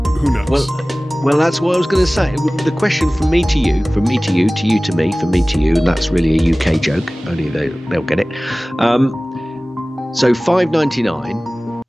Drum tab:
HH |x-----x-----x-----x-----x-----x-----x-----x-----|x-----o-----x-----x-----x-----x-----x-----x-----|x-----x-----x-----x-----x-----x-----x-----x-----|x-----o-----x-----x-----x-----x-----x-----x-----|
SD |------------r--------r--o-----------------------|------------r--------r--o-----------------------|------------r--------r--o-----------------------|------------r--------r--o-----------o-o-o-o-o-o-|
BD |o-----o-----o-----------------------------------|------o-----o-----------------------o-----o-----|o-----o-----o-----------------------------------|------o-----o-----------------------o-----------|

HH |------------------------------------------------|------------------------------------------------|------------------------------------------------|
SD |------------------------------------------------|------------------------------------------------|------------------------------------------------|
BD |------------------------------------------------|------------------------------------------------|------------------------------------------------|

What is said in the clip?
who knows? Well, well, that's what I was going to say. The question from me to you, from me to you, to you to me, from me to you, and that's really a UK joke. Only they they'll get it. Um, so five ninety nine.